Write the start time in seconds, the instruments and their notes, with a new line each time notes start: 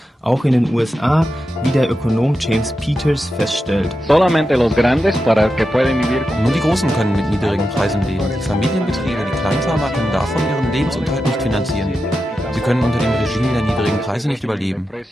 0.35 snare
0.50 snare
0.64 snare
0.78 snare
0.93 snare
1.07 mid tom
1.21 fingered electric bass D2, horn section A3 D4 F4 D5, upright piano F4 A4 D5 E5, kick, closed hi-hat, tambourine
1.48 fingered electric bass F2, closed hi-hat, tambourine
1.55 horn section A3 E4 F4 E5, upright piano F4 A4 D5 F5
1.64 horn section C4 A4 C5, clean electric guitar F4 A4 E5, snare, clap, closed hi-hat, tambourine
1.78 upright piano F4 A4 D5 E5
1.91 fingered electric bass F2, horn section F3 A3 E4 A4, closed hi-hat
2.00 fingered electric bass D2
2.09 upright piano F4 A4 D5 E5, closed hi-hat, tambourine
2.21 muted fingered electric bass stroke, snare
2.35 fingered electric bass E2, kick, closed hi-hat, tambourine
2.44 upright piano F4 A4 D5 E5
2.52 fingered electric bass D2, clean electric guitar F4 A4 E5, snare, clap, closed hi-hat, tambourine
2.66 upright piano F4 A4 D5 E5
2.78 fingered electric bass D#2, kick, closed hi-hat, tambourine
2.95 fingered electric bass D2, horn section A3 D4 F4 D5, upright piano F4 A4 D5 G5, kick, closed hi-hat, tambourine
3.22 fingered electric bass F2, closed hi-hat, tambourine
3.30 horn section A3 E4 F4 E5, upright piano F4 A4 D5 E5
3.39 horn section C4 A4 C5, clean electric guitar F4 A4 E5, snare, clap, closed hi-hat, tambourine
3.53 upright piano F4 A4 D5 E5
3.65 fingered electric bass F2, horn section F3 A3 E4 A4, closed hi-hat, tambourine
3.74 fingered electric bass D2
3.83 upright piano F4 A4 D5 E5, kick, closed hi-hat, tambourine
4.09 fingered electric bass E2, kick, closed hi-hat, tambourine
4.19 upright piano F4 A4 D5 E5
4.27 fingered electric bass D2, clean electric guitar F4 A4 E5, snare, clap, closed hi-hat, tambourine
4.40 upright piano F4 A4 D5 G5
4.53 fingered electric bass D#2, open hi-hat, tambourine
4.71 fingered electric bass D2, horn section F3 A3 E4 A4, upright piano E4 F4 A4 D5 E5, violin section A4 A5, kick, crash, tambourine
4.97 fingered electric bass F2, kick, closed hi-hat, tambourine
5.06 upright piano E4 F4 A4 D5 E5
5.14 clean electric guitar F4 A4 E5, snare, clap, closed hi-hat, tambourine
5.40 fingered electric bass F2, upright piano E4 F4 A4 D5 G5, trumpet C5, kick, snare, closed hi-hat, tambourine
5.49 fingered electric bass D2, closed hi-hat
5.58 trumpet D5, kick, closed hi-hat, tambourine
5.71 muted fingered electric bass stroke, snare
5.84 fingered electric bass E2, upright piano E4 F4 A4 D5 F5, kick, closed hi-hat, tambourine
6.01 fingered electric bass D2, clean electric guitar F4 A4 E5, snare, clap, closed hi-hat, tambourine
6.14 upright piano E4 F4 A4 D5 E5
6.28 fingered electric bass D#2, trumpet E5, kick, closed hi-hat, tambourine
6.44 fingered electric bass D2, upright piano E4 F4 A4 D5 E5, closed hi-hat, tambourine
6.49 trumpet D5
6.72 fingered electric bass F2, trumpet A4, kick, closed hi-hat, tambourine
6.80 upright piano E4 F4 A4 D5 E5
6.88 clean electric guitar F4 A4 E5, snare, clap, closed hi-hat, tambourine
7.14 fingered electric bass F2, upright piano E4 F4 A4 D5 E5, kick, closed hi-hat, tambourine
7.23 fingered electric bass D2, closed hi-hat
7.33 fingered electric bass E2, kick, closed hi-hat, tambourine
7.47 snare
7.59 fingered electric bass D2, upright piano E4 F4 A4 D5 F5, closed hi-hat, tambourine
7.76 fingered electric bass B1, clean electric guitar F4 A4 E5, snare, clap, closed hi-hat, tambourine
7.88 upright piano E4 F4 A4 D5 F5
8.02 fingered electric bass C#2, kick, closed hi-hat, tambourine
8.18 fingered electric bass C2, horn section G3 B3 E4 B4, upright piano C4 E4 G4 C5 E5, violin section B4 B5, kick, closed hi-hat, tambourine
8.46 fingered electric bass E2, kick, closed hi-hat, tambourine
8.53 upright piano C4 E4 G4 C5 G5
8.63 clean electric guitar G4 C5 E5, snare, clap, closed hi-hat, tambourine
8.88 fingered electric bass E2, upright piano C4 E4 G4 E5, trumpet C5, kick, snare, closed hi-hat, tambourine
8.99 fingered electric bass C2, snare, closed hi-hat
9.07 trumpet D5, kick, closed hi-hat
9.21 muted fingered electric bass stroke
9.32 fingered electric bass D2, upright piano C4 E4 G4 C5 E5, kick, closed hi-hat, tambourine
9.50 fingered electric bass C2, clean electric guitar G4 C5 E5, snare, clap, closed hi-hat, tambourine
9.63 upright piano C4 E4 G4 C5 E5
9.76 fingered electric bass C#2, trumpet E5, kick, closed hi-hat, tambourine
9.86 closed hi-hat
9.94 fingered electric bass C2, upright piano C4 E4 G4 C5 G5, trumpet D5, closed hi-hat, tambourine
10.20 fingered electric bass E2, trumpet A4, kick, closed hi-hat, tambourine
10.28 upright piano C4 E4 G4 C5 D5
10.38 clean electric guitar G4 C5 E5, snare, clap, closed hi-hat, tambourine
10.63 fingered electric bass E2, upright piano C4 E4 G4 C#5 E5, kick, closed hi-hat
10.68 upright piano D5
10.73 fingered electric bass C2, closed hi-hat
10.81 fingered electric bass D2, kick, closed hi-hat
10.95 snare
11.07 upright piano C4 E4 G4 C5 E5, kick, closed hi-hat, tambourine
11.17 fingered electric bass C2
11.25 clean electric guitar G4 C5 E5, snare, clap, closed hi-hat, tambourine
11.38 fingered electric bass C2, upright piano C4 E4 G4 C5 E5
11.50 fingered electric bass C3, clean electric guitar G4 C5 E5, kick, closed hi-hat, tambourine
11.60 closed hi-hat
11.68 fingered electric bass D2, horn section F3 A3 E4 A4, upright piano E4 F4 A4 D5 E5, violin section A4 A5, kick, closed hi-hat, tambourine
11.94 fingered electric bass F2, kick, closed hi-hat, tambourine
12.03 upright piano E4 F4 A4 D5 E5
12.12 clean electric guitar F4 A4 E5, snare, clap, closed hi-hat, tambourine
12.32 trumpet B4
12.38 fingered electric bass F2, upright piano E4 F4 A4 D5 E5, trumpet C5, kick, snare, closed hi-hat, tambourine
12.47 fingered electric bass D2, snare
12.56 kick, closed hi-hat, tambourine
12.69 muted fingered electric bass stroke
12.81 fingered electric bass E2, upright piano E4 F4 A4 D5 F5, trumpet D5, kick, closed hi-hat, tambourine
12.99 fingered electric bass D2, clean electric guitar F4 A4 E5, trumpet E5, snare, clap, closed hi-hat, tambourine
13.13 upright piano E4 F4 A4 D5 E5
13.25 trumpet D5, kick, open hi-hat, tambourine
13.34 fingered electric bass C2, closed hi-hat
13.43 fingered electric bass D2, upright piano E4 F4 A4 D5 E5, closed hi-hat, tambourine
13.69 fingered electric bass F2, kick, closed hi-hat, tambourine
13.77 upright piano E4 F4 A4 D5 G5
13.86 clean electric guitar F4 A4 E5, snare, clap, closed hi-hat, tambourine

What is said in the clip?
auch in den USA, wie der Ökonom James Peters feststellt. Nur die Großen können mit niedrigen Preisen leben. Die Familienbetriebe, die Kleinfarmer können davon ihren Lebensunterhalt nicht finanzieren. Sie können unter dem Regime der niedrigen Preise nicht überleben.